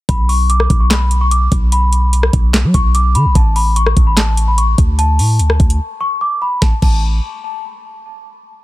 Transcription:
0.09 B1 B5, kick, closed hi-hat
0.29 C#6, open hi-hat
0.50 D6, closed hi-hat
0.60 cross-stick
0.70 B1, kick, closed hi-hat
0.80 C#6
0.90 B5, snare, clap, closed hi-hat
1.11 closed hi-hat
1.21 C#6
1.31 D6, closed hi-hat
1.52 B1, kick, closed hi-hat
1.72 B5, closed hi-hat
1.93 closed hi-hat
2.13 closed hi-hat
2.23 cross-stick
2.33 B1, kick, closed hi-hat
2.54 snare, clap, closed hi-hat
2.64 F#3
2.74 B1 C#6, kick, closed hi-hat
2.95 D6, closed hi-hat
3.15 D3 B5, closed hi-hat
3.25 B1
3.35 A1 A5, kick, closed hi-hat
3.56 B5, open hi-hat
3.76 C#6, closed hi-hat
3.86 cross-stick
3.97 A1, kick, closed hi-hat
4.07 B5
4.17 A5, snare, clap, closed hi-hat
4.37 closed hi-hat
4.48 B5
4.58 C#6, closed hi-hat
4.78 D2, kick, closed hi-hat
4.99 A5, closed hi-hat
5.19 A2, open hi-hat
5.39 D2, closed hi-hat
5.50 cross-stick
5.60 D2, kick, closed hi-hat
5.70 closed hi-hat
6.01 C#6
6.21 D6
6.42 B5
6.62 A1 A5, kick, snare
6.82 A1 A5, kick, crash

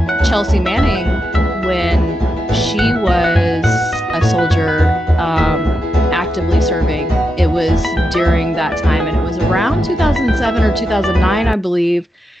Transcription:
0.06 A3 C#4 E4 C#5 E5 F#5 A5
0.18 C#2 A2 E3 A3 C#4 E4 C#5 E5 A5
0.35 A3 C#4 E4 C#5 E5 A5, muted upright bass stroke
0.47 C#2 E3 A3 C#4 E4 C#5 E5 A5
0.64 A3 C#4 E4 C#5 E5 A5, muted upright bass stroke
0.76 E1 E2 B2 E3 G#3 B3 E4 B4 E5 G#5
0.92 E3 G#3 B3 E4 B4 E5 F#5 G#5, muted upright bass stroke
1.04 B1 E3 G#3 B3 E4 E5 G#5
1.21 E3 G#3 B3 E4 B4 E5 G#5, muted upright bass stroke
1.33 C#2 E2 B2 E3 G#3 B3 E4 B4 E5 G#5
1.49 E3 G#3 B3 E4 B4 E5 G#5, muted upright bass stroke
1.61 C#2 E3 G#3 B3 E4 B4 E5 G#5
1.78 E2 E3 G#3 B3 E4 B4 E5 G#5
1.90 C#2 E2 B2 E3 G#3 B3 E4 B4 E5 G#5
2.07 E3 G#3 B3 E4 B4 E5 G#5
2.19 B1 E3 G#3 B3 E4 B4 E5 G#5
2.36 E3 G#3 B3 E4 B4 E5 G#5, muted upright bass stroke
2.48 A1 E2 B2 E3 G#3 B3 E4 B4 E5 G#5
2.65 E3 G#3 B3 E4 B4 E5 G#5, muted upright bass stroke
2.77 G#1 E3 G#3 B3 E4 B4 E5 F#5
2.94 E3 G#3 B3 E4 B4 E5 G#5, muted upright bass stroke
3.05 B1 B2 F#3 B3 D#4 F#4 B4 D#5 F#5
3.22 B3 D#4 F#4 B4 D#5 F#5, muted upright bass stroke
3.34 F#2 F#3 B3 D#4 F#4 B4 D#5 F#5 G#5
3.51 B3 D#4 F#4 B4 D#5 F#5, muted upright bass stroke
3.62 A2 B2 F#3 B3 D#4 F#4 B4 D#5 F#5
3.80 B3 D#4 F#4 B4 D#5 F#5, muted upright bass stroke
3.92 G#2 F#3 B3 D#4 F#4 B4 D#5 F#5
4.08 B2 B3 D#4 F#4 B4 D#5 F#5
4.20 A2 B2 F#3 B3 D#4 F#4 B4 C#5 D#5 F#5
4.37 B3 D#4 F#4 B4 D#5 F#5, muted upright bass stroke
4.49 F#2 F#3 B3 D#4 F#4 B4 C#5 D#5 F#5
4.66 B3 D#4 F#4 B4 D#5 F#5, muted upright bass stroke
4.78 E2 B2 F#3 B3 D#4 F#4 B4 D#5 F#5
4.95 B3 D#4 F#4 D#5 F#5, muted upright bass stroke
5.06 D#2 F#3 B3 D#4 F#4 B4 D#5 F#5
5.23 B3 D#4 F#4 B4 D#5 F#5, muted upright bass stroke
5.36 E1 E2 B2 E3 B3 E4 G#4 B4 E5 G#5
5.53 E3 B3 E4 G#4 B4 E5 G#5, muted upright bass stroke
5.64 B1 E3 B3 E4 G#4 B4 E5 G#5
5.81 E3 B3 E4 G#4 B4 E5 G#5, muted upright bass stroke
5.93 C#2 E2 B2 E3 B3 E4 G#4 B4 E5 G#5
6.10 E3 B3 E4 G#4 B4 E5 G#5, muted upright bass stroke
6.21 C#2 E3 B3 E4 G#4 B4 E5 G#5
6.39 E2 E3 B3 E4 G#4 B4 E5 G#5
6.51 C#2 E2 B2 E3 B3 E4 G#4 B4 E5 G#5
6.68 E3 B3 E4 G#4 B4 E5 G#5
6.80 B1 E3 B3 E4 G#4 B4 E5 G#5
6.97 E3 B3 E4 G#4 B4 E5 G#5, muted upright bass stroke
7.09 B1 B2 F#3 B3 D#4 F#4 B4 D#5 F#5
7.26 B3 D#4 F#4 B4 D#5 F#5, muted upright bass stroke
7.38 D#2 F#3 B3 D#4 F#4 B4 D#5 F#5
7.55 B3 D#4 F#4 B4 D#5 F#5, muted upright bass stroke
7.67 E1 E2 B2 E3 G#3 B3 E4 B4 E5 G#5
7.84 E3 G#3 B3 E4 B4 E5 G#5 B5
7.95 B1 E3 G#3 B3 E4 B4 E5 G5 G#5
8.13 E3 G#3 B3 E4 B4 E5 G#5, muted upright bass stroke
8.24 C#2 E2 B2 E3 G#3 B3 E4 B4 E5 G#5
8.42 E3 G#3 B3 E4 B4 E5 G#5, muted upright bass stroke
8.53 C#2 E3 G#3 B3 E4 B4 E5 G#5
8.71 E2 E3 G#3 B3 E4 B4 D5 G#5
8.83 C#2 E2 B2 E3 G#3 B3 E4 B4 E5 G#5
8.99 E3 G#3 B3 E4 G#4 B4 E5 G#5, muted upright bass stroke
9.11 B1 E3 G#3 B3 E4 B4 E5 G#5
9.28 E3 G#3 B3 E4 B4 E5 G#5, muted upright bass stroke
9.40 A1 E2 B2 E3 G#3 B3 E4 B4 E5 G#5
9.57 E3 G#3 B3 E4 B4 E5 G#5, muted upright bass stroke
9.69 G#1 E3 G#3 B3 E4 B4 E5 G#5
9.86 E3 G#3 B3 E4 B4 E5 G#5, muted upright bass stroke
9.98 E1 E2 B2 E3 G#3 B3 E4 B4 E5 G#5
10.15 E3 G#3 B3 E4 B4 E5 G#5 B5, muted upright bass stroke
10.27 B1 E3 G#3 B3 E4 B4 E5 G5 G#5
10.44 E3 G#3 B3 E4 B4 E5 G#5, muted upright bass stroke
10.56 C#2 E2 B2 E3 G#3 B3 E4 B4 E5 G#5
10.73 E3 G#3 B3 E4 B4 E5 G#5, muted upright bass stroke
10.85 C#2 E3 G#3 B3 E4 B4 E5 G#5
11.02 E2 E3 G#3 B3 E4 B4 D5 G#5
11.14 C#2 E2 B2 E3 G#3 B3 E4 B4 E5 G#5
11.31 E3 G#3 B3 E4 G#4 B4 E5 G#5, muted upright bass stroke
11.43 B1 E3 G#3 B3 E4 B4

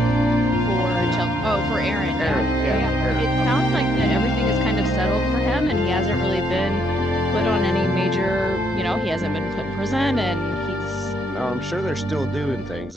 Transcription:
Already playing: A#1 F2 A#2 C4 D4 F4 C5 D5 A#5
0.08 C4
0.52 A#1 D4 F5
0.96 F2
1.39 D2 D3 C4 D4 F5
1.83 A#3 C4
2.25 C2 C3 C4 D#4 A4 C5 D#5 G5
2.70 G2 G4
3.10 C4 D#4 G4 G5
3.55 A#3 C4
3.97 C2 A3 C5
4.01 F5
4.41 G2 G3
4.82 A3 D#4 C5 D#5
5.27 A#3 C4
5.68 F1 F2 C4 F4 A4 C5 F5 A5
5.73 F4
6.11 C3 A4
6.54 D4 F4 D5
6.97 C4 G4
7.39 F2 C4 A4
7.83 C3 A#3
8.28 A1 A2 A3 F4 C5
8.73 C4
9.18 G1 G2 A#3 D4 G4 A#4 D5 A5
9.66 D3
10.14 D4 A#4
10.60 A#3
11.07 G2
11.54 D3
12.01 D4
12.48 A#3

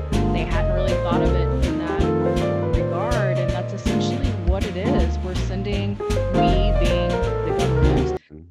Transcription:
Already playing: D2
0.12 G1 D3 G#3 A#3 F4, kick, snare, hi-hat pedal
0.37 snare
0.49 F1, brush sweep, kick, snare
0.55 D#5
0.77 D5
0.87 A1, kick, snare, hi-hat pedal
0.92 C5
1.11 D#3 A3 C4 F4, snare
1.15 A#4
1.24 C2, brush sweep, kick, snare
1.28 A4
1.51 C4
1.62 D#2, kick, snare, hi-hat pedal
1.67 D#4
1.86 G4, snare
1.98 F2 D#3 A3 C4 F4, brush sweep, kick, snare
2.03 A4
2.22 B4
2.26 C5
2.36 G2, kick, snare, hi-hat pedal
2.41 D5
2.63 B4
2.73 A2, brush sweep, kick, snare
2.80 C5
3.01 D5
3.11 C3, kick, snare, hi-hat pedal
3.15 D#5
3.35 D5, snare
3.48 A#2, brush sweep, kick, snare
3.85 G#2 D3 G#3 A#3 F4, kick, snare, hi-hat pedal
4.10 snare
4.23 G2, brush sweep, kick, snare
4.47 kick
4.61 F2, kick, snare, hi-hat pedal
4.84 D3 G#3 A#3 F4, snare
4.98 D2, brush sweep, kick, snare
5.35 A#1, kick, snare, hi-hat pedal
5.72 G#1, brush sweep, kick, snare
5.96 muted upright bass stroke
6.00 G#4
6.10 G1, kick, snare, hi-hat pedal
6.16 C5
6.33 D#3 A3 C4 F4, snare
6.38 F5
6.47 F1, brush sweep, kick, snare
6.53 D#5
6.75 D5
6.84 A#1, kick, snare, hi-hat pedal
6.91 C5
7.09 A#4, snare
7.21 A1, brush sweep, kick, snare
7.27 A4
7.49 G4
7.58 C2 A4, kick, snare, hi-hat pedal
7.76 A#4
7.81 D#3 C4 D4 F#4, kick, snare
7.89 G4
7.96 D2, brush sweep, kick, snare
8.01 F#4

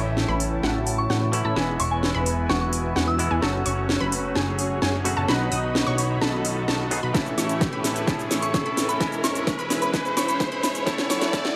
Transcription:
Already playing: A1 A2 E3 A3 C#4 E4 C#5 A5 C#6, riser
0.17 snare
0.28 A1 C#4 E4 B4 B5
0.40 open hi-hat
0.63 A1 C#4 E4 F#4 F#5, snare
0.87 open hi-hat
0.98 C#6
1.10 A2 C#4 E4 F#4 F#5, snare
1.32 E3 A3 C#4 E4, open hi-hat
1.45 A2 C#4 E4 A4 A5 B5
1.55 E1 E3 G#3 B3 E4 G#4 B4 G#5, snare
1.80 E1 B3 E4 C#5 C#6, open hi-hat
1.91 G#5
2.03 snare
2.14 E1 B3 E4 B4 B5
2.26 open hi-hat
2.49 E1 B3 E4 F#4 F#5 C#6, snare
2.61 C#6
2.73 open hi-hat
2.96 E2 B3 E4 F#4 F#5, snare
3.08 E6
3.19 E3 G#3 B3 E4, open hi-hat
3.31 E2 B3 E4 G#4 G#5
3.41 F#1 F#3 A3 C#4 F#4 A4 C#5 A5, snare
3.66 F#1 C#4 F#4 C#5 C#6, open hi-hat
3.89 snare
4.00 F#1 C#4 F#4 B4 B5
4.12 open hi-hat
4.35 F#1 C#4 F#4 G#4 G#5, snare
4.59 open hi-hat
4.82 F#1 C#4 F#4 G#4 G#5, snare
5.04 B2 F#3 A3 C#4 F#4, open hi-hat
5.17 F#1 C#4 F#4 A4 A5
5.27 B1 B2 F#3 B3 D#4 F#4 B4 D#5 B5, snare
5.52 B1 D#4 F#4 D#5 D#6, open hi-hat
5.75 snare
5.87 B1 D#4 F#4 C#5 C#6
5.98 open hi-hat
6.21 B1 D#4 F#4 A4 A5, snare
6.45 open hi-hat
6.68 B1 D#4 F#4 A4 A5, snare
6.91 F#3 B3 D#4 G#4, open hi-hat
7.03 B1 D#4 F#4 B4 B5
7.13 A2 E3 A3 C#4 E4 A4 E5 A5 C#6, kick, snare, closed hi-hat, cabasa
7.26 closed hi-hat, cabasa
7.38 A1 C#4 E4 C#5 C#6, snare, open hi-hat, cabasa
7.49 closed hi-hat, cabasa
7.61 kick, snare, closed hi-hat, cabasa
7.73 A1 C#4 E4 B4 B5, closed hi-hat
7.84 snare, open hi-hat, cabasa
7.96 closed hi-hat, cabasa
8.06 A1 A2 E3 A3 C#4 E4 A4 A5, kick, snare, closed hi-hat, cabasa
8.19 closed hi-hat, cabasa
8.31 A1 C#4 E4 C#5 C#6, snare, open hi-hat, cabasa
8.42 C#6, closed hi-hat, cabasa
8.54 kick, snare, closed hi-hat, cabasa
8.66 A1 C#4 E4 B4 B5, closed hi-hat
8.77 snare, open hi-hat, cabasa
8.89 B5, closed hi-hat, cabasa
8.99 E1 G#2 E3 G#3 C#4 E4 G#4 G#5 B5, kick, snare, closed hi-hat, cabasa
9.12 closed hi-hat, cabasa
9.24 E1 C#4 E4 C#5 C#6, snare, open hi-hat, cabasa
9.35 closed hi-hat, cabasa
9.47 kick, snare, closed hi-hat, cabasa
9.59 E1 C#4 E4 B4 B5, closed hi-hat, cabasa
9.70 snare, open hi-hat, cabasa
9.82 B5, closed hi-hat, cabasa
9.92 E1 G#2 E3 G#3 C#4 E4 G#4 G#5, kick, snare, closed hi-hat, cabasa
10.05 closed hi-hat, cabasa
10.17 E1 C#4 E4 C#5 B5 C#6, snare, open hi-hat, cabasa
10.28 B5, closed hi-hat, cabasa
10.40 kick, snare, closed hi-hat, cabasa
10.52 E1 C#4 E4 B4 B5, closed hi-hat
10.63 B5, snare, open hi-hat, cabasa
10.75 closed hi-hat, cabasa
10.85 A2 E3 A3 C#4 E4 A4 F#5 A5 C#6, kick, snare, closed hi-hat, cabasa
10.98 snare, closed hi-hat, cabasa
11.10 F#1 C#4 E4 C#5 C#6, snare, open hi-hat, cabasa
11.22 snare, closed hi-hat, cabasa
11.32 A2 E3 A3 C#4 E4 A4 A5, kick, snare, closed hi-hat, cabasa
11.45 snare, closed hi-hat

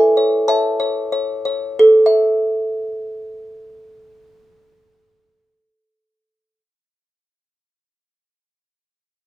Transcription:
Already playing: A4 E5 G#5
0.17 C#5
0.48 C#5 E5 A5
0.80 C#5
1.12 C#5
1.45 C#5
1.79 A4
2.06 E5

